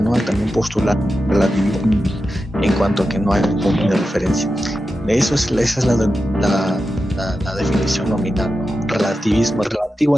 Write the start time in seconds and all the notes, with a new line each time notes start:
Already playing: F1 A#2 D3 F3 A3 D4
0.14 snare, clap, closed hi-hat
0.34 kick
0.48 A1, closed hi-hat
0.77 C2 C3 D#3 G3 A#3 D4, kick, closed hi-hat
1.10 closed hi-hat
1.29 C3 D#3 G3 A#3 D4
1.42 snare, clap, closed hi-hat
1.61 closed hi-hat
1.73 A#1, closed hi-hat
1.92 kick
2.05 kick, closed hi-hat
2.24 kick
2.35 kick, closed hi-hat
2.54 C2 C3 D#3 G3 A#3 D4
2.67 snare, clap, closed hi-hat
2.98 A#1 A#2 D3 F3 A3 D4, closed hi-hat
3.31 A#2 D3 F3 A3 D4, kick, closed hi-hat
3.62 A1, closed hi-hat
3.94 snare, clap, closed hi-hat
4.25 A#2 D3 F3 A3 D4, kick, closed hi-hat
4.58 closed hi-hat
4.88 F1, closed hi-hat
5.20 snare, clap, closed hi-hat
5.39 kick
5.53 A1, closed hi-hat
5.82 C2 C3 D#3 G3 A#3 D4, kick, closed hi-hat
6.15 closed hi-hat
6.34 C3 D#3 G3 A#3 D4
6.47 snare, clap, closed hi-hat
6.67 closed hi-hat
6.79 A#1, open hi-hat
6.98 kick
7.10 kick, closed hi-hat
7.29 kick
7.40 kick, closed hi-hat
7.59 C2 C3 D#3 G3 A#3 D4
7.72 snare, clap, closed hi-hat
8.03 A#1 A#2 D3 F3 A3 D4, closed hi-hat
8.36 A#2 D3 F3 A3 D4, kick, closed hi-hat
8.68 A1, closed hi-hat
8.99 snare, clap, closed hi-hat
9.30 A#2 D3 F3 A3 D4, kick, closed hi-hat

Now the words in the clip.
¿no? Al también postular relativismo en cuanto a que no hay un punto de referencia. Eso es, esa es la, la, definición nominal, ¿no? Relativismo relativo